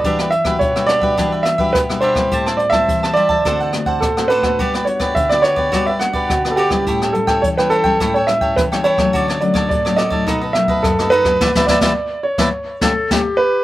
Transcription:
<<
  \new Staff \with { instrumentName = "Grand piano" } { \time 4/4 \key a \mixolydian \tempo 4 = 106 d''8 e''8 cis''8 d''4 e''8 b'8 c''8~ | c''8 d''16 e''8. d''4. a'8 b'8~ | b'8 cis''8 e''16 d''16 cis''8. e''16 fis''8 fis'16. a'32 g'8~ | g'8 a'8 cis''16 b'16 a'8. cis''16 e''8 b'8 cis''8~ |
cis''8 d''8 d''8 ees''4 e''8 a'8 b'8~ | b'8 d''4 cis''4. r8 b'8 | }
  \new Staff \with { instrumentName = "Cavaquinho" } { \time 4/4 \key a \mixolydian <d' g' b' e''>16 <g' b' e''>16 r16 <g' b' e''>8 <g' b' e''>16 <d' g' b' e''>16 <g' b' e''>16 <d' g' b' e''>16 <g' b' e''>16 r16 <g' b' e''>8 <g' b' e''>16 <d' g' b' e''>16 <g' b' e''>16 | <g' c'' e'' a''>16 <c'' e'' a''>16 r16 <c'' e'' a''>8 <c'' e'' a''>16 <g' c'' e'' a''>16 <c'' e'' a''>16 <d' a' c'' fis''>16 <a' c'' fis''>16 r16 <a' c'' fis''>8 <a' c'' fis''>16 <d' a' c'' fis''>16 <a' c'' fis''>16 | <fis' g' b' d''>16 <g' b' d''>16 r16 <g' b' d''>8 <g' b' d''>16 <fis' g' b' d''>16 <g' b' d''>16 <fis' g' b' d''>16 <g' b' d''>16 r16 <g' b' d''>8 <g' b' d''>16 <fis' g' b' d''>16 <g' b' d''>16 | <e' a' cis'' g''>16 <a' cis'' g''>16 r16 <a' cis'' g''>8 <a' cis'' g''>16 <e' a' cis'' g''>16 <a' cis'' g''>16 <e' a' cis'' g''>16 <a' cis'' g''>16 r16 <a' cis'' g''>8 <a' cis'' g''>16 <e' a' cis'' g''>16 <a' cis'' g''>16 |
<fis' a' cis'' d''>16 <a' cis'' d''>16 r16 <a' cis'' d''>8 <a' cis'' d''>16 <fis' a' cis'' d''>16 <a' cis'' d''>16 <dis' a' b' dis''>16 <a' b' dis''>16 r16 <a' b' dis''>8 <a' b' dis''>16 <dis' a' b' dis''>16 <a' b' dis''>16 | <b' d'' e''>16 <b' d'' e''>16 <b' d'' e''>16 <b' d'' e''>16 r8. <b' d'' e''>16 r8 <g' a' cis''>16 r16 <g' a' cis''>16 r8. | }
  \new Staff \with { instrumentName = "Clarinet" } { \time 4/4 \key a \mixolydian r1 | r1 | r1 | r1 |
r1 | r2 r8 a'8 g'4 | }
  \new Staff \with { instrumentName = "Nylon-string guitar" } { \time 4/4 \key a \mixolydian << { <g d' fis'>8 r16 <g d' fis'>8 <g d' fis'>8 <g d' fis'>16 <g d' fis'>8. <g d' fis'>8 <g d' fis'>8 <g c' e'>16~ | <g c' e'>8. <g c' e'>8. <g c' e'>16 r16 <a c' fis'>8 <a c' fis'>8. <a c' fis'>8 <b d' fis'>16~ | <b d' fis'>8 <b d' fis'>8. <b d' fis'>8 <b d' fis'>16 <b d' fis'>16 r16 <b d' fis'>8. <b d' fis'>8 <g cis' e'>16~ | <g cis' e'>8 <g cis' e'>8. <g cis' e'>8 <g cis' e'>16 <g cis' e'>16 r16 <g cis' e'>8. <g cis' e'>8 <fis a cis'>16~ |
<fis a cis'>8 <fis a cis'>8. <fis a cis'>8 <fis a ees'>8. <fis a dis'>8 r16 <fis a dis'>8 <b d' g'>16 | <e g b>16 <e g b>16 <e g b>16 <e g b>16 r8. <e g b>16 r8 <g a cis'>16 r16 <g a cis'>16 r8. | } \\ { e4 b,4 e4 b,4 | a,4 e4 d4 a,4 | g4 d4 g4 d4 | a,4 e4 a,4 e4 |
d4 a,4 b,4 fis,4 | r1 | } >> }
  \new DrumStaff \with { instrumentName = "Drums" } \drummode { \time 4/4 <hh bd>16 <hh ss>16 hh16 <hh bd ss>16 <hh bd>16 <hh ss>16 <hh ss>16 bd16 <hh bd ss>8 <hh ss>16 <hh bd>16 <hh bd ss>16 ss16 hh16 <hh bd ss>16 | <hh bd>16 <hh ss>16 hh16 <hh bd ss>16 <hh bd>16 ss16 hh16 bd16 <hh bd ss>16 hh16 <hh ss>16 <hh bd>16 <hh bd ss>16 ss16 hh16 <hh bd ss>16 | <hh bd>16 <hh ss>16 hh16 <hh bd ss>16 <hh bd>16 <hh ss>16 <hh ss>16 bd16 <hh bd ss>8 <hh ss>16 <hh bd>16 <hh bd ss>16 ss16 hh16 <hh bd ss>16 | <hh bd>16 <hh ss>16 hh16 <bd ss>16 <hh bd>16 ss16 hh16 bd16 <hh bd ss>16 hh16 <hh ss>16 <hh bd>16 <hh bd ss>16 ss16 hh16 <hh bd ss>16 |
<hh bd>16 <hh ss>16 hh16 <bd ss>16 <hh bd>16 <hh ss>16 <hh ss>16 bd16 <hh bd ss>8 <hh ss>16 <hh bd>16 <hh bd ss>16 ss16 hh16 <hh bd ss>16 | <bd sn>16 <bd sn>16 <bd sn>16 <bd sn>16 r8. <bd sn>16 r8 <bd sn>8 <bd sn>4 | }
>>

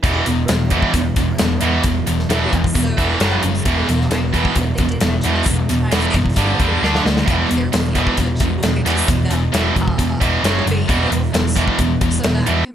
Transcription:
<<
  \new Staff \with { instrumentName = "Distorted electric guitar" } { \clef bass \time 4/4 \key e \dorian \tempo 4 = 133 <e, b, e>8 <e, b,>8 <e, b,>8 <e, b, e>8 <e, b,>8 <e, b,>8 <e, b,>8 <e, b, e>8 | <e, b,>8 <e, b,>8 <e, b, e>8 <e, b,>8 <e, b,>8 <e, b, e>8 <fis, cis fis>8 <fis, cis>8 | <e, b, e>8 <e, b,>8 <e, b,>8 <e, b, e>8 <e, b,>8 <e, b,>8 <e, b,>8 <e, b, e>8 | <e, b,>8 <e, b,>8 <e, b, e>8 <e, b,>8 <g, d g>8 <g, d g>8 <d a d'>8 <d a>8 |
<e, b, e>8 <e, b,>8 <e, b,>8 <e, b, e>8 <e, b,>8 <e, b,>8 <e, b,>8 <e, b, e>8 | <e, b,>8 <e, b,>8 <e, b, e>8 <e, b,>8 <e, b,>8 <e, b, e>8 <fis, cis fis>8 <fis, cis>8 | <e, b, e>8 <e, b,>8 <e, b,>8 <e, b, e>8 <e, b,>8 <e, b,>8 <e, b,>8 <e, b, e>8 | }
  \new Staff \with { instrumentName = "Distorted electric guitar" } { \clef bass \time 4/4 \key e \dorian <e, b, e>8 <e, b,>8 <e, b,>8 <e, b, e>8 <e, b,>8 <e, b,>8 <e, b,>8 <e, b, e>8 | <e, b,>8 <e, b,>8 <e, b, e>8 <e, b,>8 <e, b,>8 <e, b, e>8 <fis, cis fis>8 <fis, cis>8 | <e, b, e>8 <e, b,>8 <e, b,>8 <e, b, e>8 <e, b,>8 <e, b,>8 <e, b,>8 <e, b, e>8 | <e, b,>8 <e, b,>8 <e, b, e>8 <e, b,>8 <g, d g>8 <g, d g>8 <d a d'>8 <d a>8 |
<e, b, e>8 <e, b,>8 <e, b,>8 <e, b, e>8 <e, b,>8 <e, b,>8 <e, b,>8 <e, b, e>8 | <e, b,>8 <e, b,>8 <e, b, e>8 <e, b,>8 <e, b,>8 <e, b, e>8 <fis, cis fis>8 <fis, cis>8 | <e, b, e>8 <e, b,>8 <e, b,>8 <e, b, e>8 <e, b,>8 <e, b,>8 <e, b,>8 <e, b, e>8 | }
  \new Staff \with { instrumentName = "Picked electric bass" } { \clef bass \time 4/4 \key e \dorian e,,8 e,,8 e,,4 e,,8 e,,8 e,,8 e,8 | e,,8 e,,8 e,,8 e,,8 e,,8 e,,8 fis,,8 fis,,8 | e,,8 e,,8 e,,4 e,,8 e,,8 e,,8 e,8 | e,,8 e,,8 e,,8 fis,,8 g,,8 e,8 d,8 d,8 |
e,,8 e,,8 e,,4 e,,8 e,,8 e,,8 e,8 | e,,8 e,,8 e,,8 e,,8 e,,8 e,,8 fis,,8 fis,,8 | e,,8 e,,8 e,,4 e,,8 e,,8 e,,8 e,8 | }
  \new DrumStaff \with { instrumentName = "Drums" } \drummode { \time 4/4 <hh bd>8 hh8 <hh sn>8 <hh bd>16 bd16 <hh bd>8 <hh bd>8 <hh sn>8 hh8 | <hh bd>8 hh16 sn16 <hh sn>8 <hh bd>16 bd16 <hh bd>8 <hh bd>8 <hh sn>8 hh8 | <hh bd>8 hh16 sn16 <hh sn>8 <hh bd>16 bd16 <hh bd>8 <hh bd>8 <hh sn>8 hh8 | <hh bd>8 hh8 <hh sn>8 <hh bd>16 bd16 <hh bd>8 <hh bd>8 sn16 sn16 sn16 sn16 |
<hh bd>8 hh8 <hh sn>8 <hh bd>16 bd16 <hh bd>8 <hh bd>8 <hh sn>8 hh8 | <hh bd>8 hh8 <hh sn>8 <hh bd>16 bd16 <hh bd>8 <hh bd>8 <hh sn>8 hh8 | <hh bd>8 hh8 <hh sn>8 <hh bd>16 bd16 <hh bd>8 <hh bd>8 <hh sn>8 hh8 | }
>>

